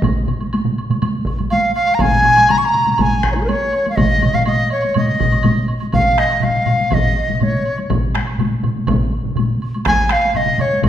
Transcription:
0.02 taiko, taiko mid, taiko high, high woodblock
0.28 taiko mid, high woodblock
0.41 taiko high, high woodblock
0.53 taiko high, high woodblock
0.65 taiko mid
0.78 high woodblock
0.90 taiko mid, taiko high, high woodblock
1.02 taiko mid, taiko high, high woodblock
1.25 taiko, high woodblock
1.39 taiko mid, taiko high, high woodblock
1.50 dizi F5, taiko high, high woodblock
1.75 dizi F5, high woodblock
1.87 high woodblock
1.94 dizi A#5
1.99 dizi G#5, taiko, taiko low-mid, taiko high, high woodblock
2.12 taiko low-mid
2.24 taiko low-mid, high woodblock
2.36 taiko high, high woodblock
2.49 dizi A#5, taiko low-mid, taiko high, high woodblock
2.58 dizi C#6
2.65 dizi A#5
2.73 taiko low-mid, high woodblock
2.86 taiko low-mid, taiko high, high woodblock
2.94 dizi A#5
2.98 dizi G#5, taiko, taiko low-mid, taiko high, high woodblock
3.23 taiko rim, taiko, high woodblock
3.32 dizi D#4 C#5
3.36 dizi F4, taiko high, high woodblock
3.41 dizi G#4 A#4
3.48 dizi C#5, taiko high, high woodblock
3.73 high woodblock
3.86 taiko high, high woodblock
3.90 dizi F5
3.96 dizi D#5, taiko, taiko low-mid, taiko mid, taiko high, high woodblock
4.22 taiko low-mid, taiko mid, taiko high, high woodblock
4.33 dizi F5, taiko low-mid, taiko mid, high woodblock
4.46 dizi D#5, taiko high, high woodblock
4.70 dizi C#5, high woodblock
4.82 taiko high, high woodblock
4.94 dizi D#5, taiko low-mid, taiko mid, taiko high, high woodblock
5.20 taiko, taiko low-mid, taiko mid, high woodblock
5.32 taiko high, high woodblock
5.43 taiko low-mid, taiko mid, taiko high, high woodblock
5.68 high woodblock
5.80 taiko high, high woodblock
5.92 dizi F5, taiko, taiko low-mid, taiko mid, taiko high, high woodblock
6.18 dizi D#5, taiko rim, taiko high
6.30 taiko high, high woodblock
6.42 dizi F5, taiko low-mid, taiko mid, taiko high, high woodblock
6.66 taiko low-mid, taiko mid, high woodblock
6.81 taiko high
6.91 dizi D#5, taiko, taiko low-mid, taiko mid, taiko high, high woodblock
7.28 taiko low-mid, taiko mid, taiko high
7.35 dizi D#5
7.40 dizi C#5, taiko low-mid, taiko mid, taiko high, high woodblock
7.66 high woodblock
7.77 taiko high, high woodblock
7.90 taiko, taiko low-mid, taiko mid, taiko high, high woodblock
8.15 taiko rim, taiko high
8.27 high woodblock
8.39 taiko low-mid, taiko mid, taiko high, high woodblock
8.63 taiko low-mid, taiko mid, high woodblock
8.78 taiko high
8.87 taiko, taiko low-mid, taiko mid, taiko high, high woodblock
9.24 taiko low-mid, taiko mid
9.35 taiko low-mid, taiko mid, taiko high, high woodblock
9.62 high woodblock
9.74 taiko high, high woodblock
9.85 dizi G#5, taiko rim, taiko, taiko high, high woodblock
10.09 dizi F5, taiko rim, taiko high
10.25 taiko high
10.34 dizi D#5, taiko low-mid, taiko mid, taiko high, high woodblock
10.45 taiko low-mid, taiko mid
10.58 dizi C#5, taiko low-mid, taiko mid, high woodblock
10.73 taiko high
10.82 dizi D#5, taiko, taiko low-mid, taiko mid, high woodblock

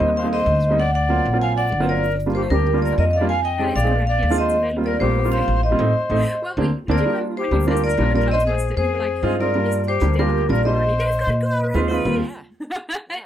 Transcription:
Already playing: flute C5, vibraphone D#5
0.00 upright bass D#2, grand piano G3 A#3 C4 D#4
0.16 flute C5, vibraphone F5
0.23 grand piano G3 A#3 C4 D#4
0.32 flute C5, vibraphone D#5
0.46 upright bass D2
0.70 grand piano G3 A#3 C4 D#4
0.78 flute D5, vibraphone F#5
0.94 flute D5, vibraphone F#5
1.09 grand piano F#3 A#3 C4 F4
1.25 upright bass A#1
1.33 grand piano F#3 A#3 C4 F4
1.41 flute F5, vibraphone G#5
1.56 flute D5, vibraphone F#5
1.72 upright bass G1
1.80 grand piano F#3 A#3 C4 F4
1.88 flute A#4, vibraphone D5
2.26 grand piano G3 A#3 D4 F4
2.35 flute G4, vibraphone C5
2.50 upright bass D2, grand piano G3 A#3 D4 G4, flute G4, vibraphone A#4
2.73 grand piano G3 A#3 D4 F4
2.82 flute A#4, vibraphone D5
2.98 upright bass F2, flute A#4, vibraphone D#5
3.13 flute D5, vibraphone F5
3.21 grand piano G3 A#3 D4 F4
3.28 flute F5, vibraphone G#5
3.43 flute D#5, vibraphone G5
3.59 grand piano G#3 C4 D#4 G4
3.75 upright bass A#1, flute D5, vibraphone F5
3.83 grand piano G#3 C4 D#4 G#4
4.07 flute D5, vibraphone F5
4.23 upright bass D#2
4.30 grand piano G#3 C4 D4 F4
4.38 flute C5, vibraphone D#5
4.77 grand piano G3 A#3 C4 F4
4.85 flute A#4, vibraphone D5
5.00 upright bass A#1, grand piano G3 A#3 C4 F4, flute G4, vibraphone C5
5.24 grand piano G3 A#3 C4 F4
5.32 flute C5, vibraphone F5
5.48 upright bass A1
5.63 flute C5, vibraphone D#5
5.71 grand piano G3 A#3 C4 F4
5.79 upright bass A1, grand piano A3 C4 D#4
6.10 upright bass A1, grand piano A3 C4 D#4
6.57 upright bass D2, grand piano A#3 C4 D4
6.88 upright bass D2, grand piano A#3 C4 D4, flute A#4, vibraphone D5
7.05 grand piano G3 A#3 D4 F4
7.37 flute G4, vibraphone C5
7.51 upright bass D2, grand piano G3 A#3 D4 G4
7.67 grand piano G3 A#3 D4 F4, flute G4, vibraphone A#4
7.84 flute A#4, vibraphone D5
7.98 upright bass A#1, grand piano G3 A#3 D4 F4
8.14 grand piano G3 A#3 D4 F4, flute A#4, vibraphone D5
8.31 flute C5, vibraphone D#5
8.46 flute G#4, vibraphone C5
8.77 upright bass F2, flute G#4, vibraphone C5
9.23 upright bass G2, grand piano G#3 C4 D#4 F4
9.39 grand piano G#3 C4 D#4 F4, flute A#4, vibraphone D5
9.55 grand piano G3 A#3 D4 F4
9.87 flute G4, vibraphone C5
10.01 upright bass D2, grand piano G3 A#3 D4 G4
10.18 grand piano G3 A#3 D4 F4, flute G4, vibraphone A#4
10.49 upright bass A#1, grand piano G3 A#3 D4 F4, flute A#4, vibraphone D5
10.65 grand piano G3 A#3 D4 F4, flute C5, vibraphone D#5
11.27 upright bass A#2
11.59 grand piano D#5
11.74 upright bass D#2, grand piano G#3 C4 D#4 F4 F5
11.90 grand piano G#3 C4 D#4 F4
12.05 upright bass D#2, grand piano G3 A#3 C4 F4

